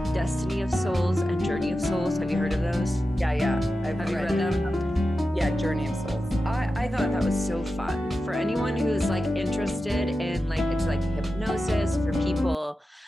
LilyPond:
<<
  \new Staff \with { instrumentName = "Grand piano" } { \time 4/4 \key g \major \tempo 4 = 134 dis'4. fis'4 f'4 d'8 | e'8 d'2 r4 e'8~ | e'4. g'4 f'4 dis'8 | d'8 ees'2 r4 d'8~ |
d'4. fis'4 e'4 d'8 | e'8 d'2 r4 e'8~ | e'4. fis'8 e'8 d'8 d'8 c'8 | }
  \new Staff \with { instrumentName = "Nylon-string guitar" } { \time 4/4 \key g \major << { <dis a>4 r8 <dis a c'>4. <aes ees' g'>4 | <g d' fis'>4 <g d' fis'>4 <g d' fis'>4 r8 <g cis' e'>8~ | <g cis' e'>4. <g cis' e'>4. <g cis' eis'>8 r8 | <fis c' ees'>4 <fis c' ees'>4 <fis c' ees'>4 r8 <b fis' a'>8~ |
<b fis' a'>4. <b fis' a'>4. <b fis' a'>4~ | <b fis' a'>4 <b fis' a'>8 r8 <b fis' a'>4 r8 <e a c'>8~ | <e a c'>4. <e a c'>4. <e a c'>8 r8 | } \\ { b,2 fis,4 r4 | e2 b,2 | a,2 e4 r4 | a,2 a,2 |
g2 d2 | g2 d2 | fis,2 fis,2 | } >> }
  \new Staff \with { instrumentName = "Upright bass" } { \clef bass \time 4/4 \key g \major b,,4. fis,8 fis,4 f,,4 | e,,4. b,,8 b,,4 b,,4 | a,,4. e,8 cis,4 dis,4 | a,,4. a,,8 a,,4 a,,4 |
g,,4. d,8 d,4 d,4 | g,,4. d,8 d,4 g,,4 | fis,,4. c,8 c,4 c,4 | }
  \new DrumStaff \with { instrumentName = "Drums" } \drummode { \time 4/4 <hh bd>8 hh8 <hh ss>8 hh8 <hh bd ss>8 hh8 hh8 hh8 | <hh bd ss>8 hh8 hh8 <hh ss>8 <hh bd>8 hh8 hh8 <hh bd ss>8 | <hh bd>8 hh8 <hh ss>8 hh8 <hh bd ss>8 hh8 hh8 hh8 | <hh bd ss>8 hh8 hh8 <hh ss>8 <hh bd>8 hh8 hh8 <hh bd ss>8 |
<hh bd>8 hh8 <hh ss>8 hh8 <hh bd ss>8 hh8 hh8 hh8 | <hh bd ss>8 hh8 hh8 <hh ss>8 <hh bd>8 hh8 hh8 <hh bd ss>8 | <hh bd>8 hh8 <hh ss>8 hh8 <hh bd ss>8 hh8 hh8 hh8 | }
>>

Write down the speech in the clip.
Destiny of Souls and Journey of Souls. Have you heard of those? Yeah, yeah. I've have read you read them? Yeah journey of souls. I, I thought that was so fun. For anyone who's like interested in like it's like hypnosis for people